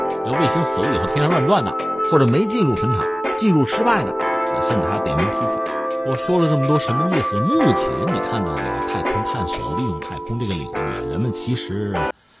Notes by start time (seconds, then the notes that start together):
Already playing: F1 C4 E4 G4 A4 G5 E6
0.10 closed hi-hat
0.32 F1 C4 E4 G4 A4, kick, closed hi-hat
0.58 closed hi-hat
0.82 F2, closed hi-hat
1.07 closed hi-hat
1.30 snare, closed hi-hat
1.55 closed hi-hat
1.79 F1 A5, closed hi-hat
2.04 closed hi-hat
2.27 kick, closed hi-hat
2.53 closed hi-hat
2.76 closed hi-hat
3.01 F2, closed hi-hat
3.24 snare, closed hi-hat
3.48 closed hi-hat
3.72 F1 C4 E4 G4 A4, closed hi-hat
3.97 closed hi-hat
4.19 D2 C4 E4 F4 A4 C5 E5 D6, kick, closed hi-hat
4.46 closed hi-hat
4.69 A1, closed hi-hat
4.94 closed hi-hat
5.18 snare, closed hi-hat
5.42 closed hi-hat
5.66 D2, kick, closed hi-hat
5.90 closed hi-hat
6.14 kick, closed hi-hat
6.39 closed hi-hat
6.63 closed hi-hat
6.87 A1, closed hi-hat
7.12 snare, closed hi-hat
7.36 closed hi-hat
7.59 D2 C4 E4 F4 G4, closed hi-hat
7.84 closed hi-hat
8.07 G1 B3 D4 F4 A4 G5 B5, kick, closed hi-hat
8.33 closed hi-hat
8.56 G2, closed hi-hat
8.81 closed hi-hat
9.05 snare, closed hi-hat
9.30 closed hi-hat
9.52 G1, closed hi-hat
9.78 kick, closed hi-hat
10.02 kick, closed hi-hat
10.26 closed hi-hat
10.50 closed hi-hat
10.73 G2 B3 D4 F4 A4, closed hi-hat
11.94 A1 C4 D4 G4 B4, kick, closed hi-hat, crash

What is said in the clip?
这卫星死了以后天上乱转的，或者没进入坟场、进入失败的，呃，甚至还要点名批评。我说了这么多，什么意思？目前你看，在这个太空探索、利用太空这个领域啊，人们其实